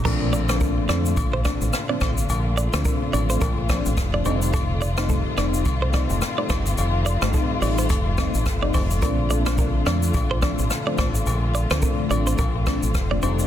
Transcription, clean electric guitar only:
X:1
M:4/4
L:1/16
Q:"Swing 16ths" 1/4=107
K:Bb
V:1 name="Clean electric guitar"
B z d c B z d z2 c d z2 d c z | z2 d c B z d c B2 z3 d c z | A z d c A z d z2 c d z2 d c z | z2 d c A z d c A2 z3 d c z |
B z d c B z d z2 c d z2 d c z | z2 d c B z d c B2 z3 d c z |]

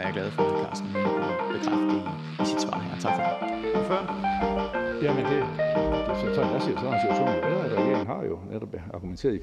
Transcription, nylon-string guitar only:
X:1
M:4/4
L:1/8
Q:1/4=178
K:Eblyd
V:1 name="Nylon-string guitar"
z2 [EGB] z3 [EGB] z | z2 [EGc] z3 [EGc] z | z2 [FAc] z3 [FAe] z | z2 [DGB] z3 [DGc] z |
z2 [EGB] z3 [EGc] z | z2 [EGc] z3 [EGA] z |]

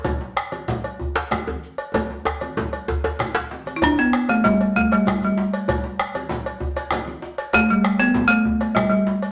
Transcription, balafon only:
X:1
M:12/8
L:1/16
Q:3/8=129
K:G
V:1 name="Balafon"
z24 | z16 z6 z3/2 E/2 | D2 B,4 A,2 G,4 A,2 G,4 G,4- G,/2 z3/2 | z24 |
A,2 G,4 B,4 A,6 G,2 G,4- G,/2 z3/2 |]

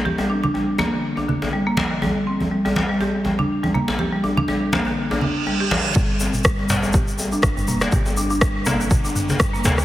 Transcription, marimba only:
X:1
M:4/4
L:1/16
Q:"Swing 16ths" 1/4=122
K:Gm
V:1 name="Marimba" clef=bass
G G, D D G, z B, D, z D D, z G, B, z D, | G, z C z G, G, z G, G z G, D z G, B, z | G G, D D G, z B, D, z D D z G, G z D, | G, z C z G, G, z G, G z G, D z G, B, z |
G G, D D G, z B, D, z D D, z G, B, z D, |]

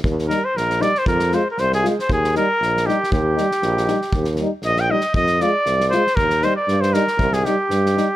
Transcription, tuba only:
X:1
M:2/4
L:1/8
Q:"Swing 16ths" 1/4=117
K:Eb
V:1 name="Tuba" clef=bass
E,,2 B,,,2 | F,,2 C,,2 | E,,2 B,,,2 | E,,2 B,,,2 |
E,,2 B,,,2 | F,,2 C,,2 | E,,2 G,,2 | C,,2 G,,2 |]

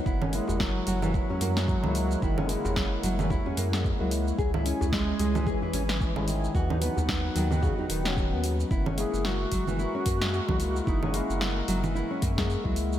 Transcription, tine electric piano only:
X:1
M:4/4
L:1/16
Q:"Swing 16ths" 1/4=111
K:F#mix
V:1 name="Tine electric piano"
z2 [G,A,E]8- [G,A,E] [G,A,G]2 [G,A,E]3- | [G,A,E]2 [G,A,E]8- [G,A,E] [G,A,G]2 [G,A,E]3 | z2 [G,CE]8- [G,CE] [G,CG]2 [G,CE]3 | z2 [F,B,D]8- [F,B,D] [F,B,C]4- [F,B,C] |
z2 [G,A,E]8- [G,A,E] [G,A,G]2 [G,A,E]3- | [G,A,E]2 [G,A,E]8- [G,A,E] [G,A,G]2 [G,A,E]3 |]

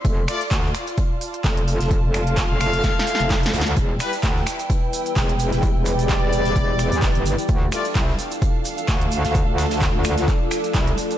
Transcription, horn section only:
X:1
M:4/4
L:1/8
Q:"Swing 16ths" 1/4=129
K:Ephr
V:1 name="Horn section"
z [A,Fd] z6 | z [A,Ff]6- [A,Ff] | z [G,EB] z6 | z [G,Ed]6- [G,Ed] |
z [A,Fd] z6 | z8 |]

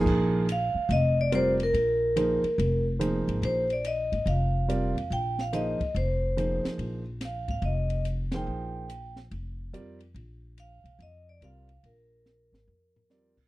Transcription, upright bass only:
X:1
M:4/4
L:1/8
Q:"Swing" 1/4=143
K:Bbmix
V:1 name="Upright bass" clef=bass
B,,,3 z F,,,4 | B,,,3 z F,,,3 A,,, | B,,,3 A,,, F,,,3 F,, | B,,,3 z F,,,3 z |
B,,,3 A,,, F,,,4 | B,,,4 F,,,2 F,,2 | B,,,3 _C,, F,,2 =C,,2 | B,,,3 A,,, F,,3 _C,, |]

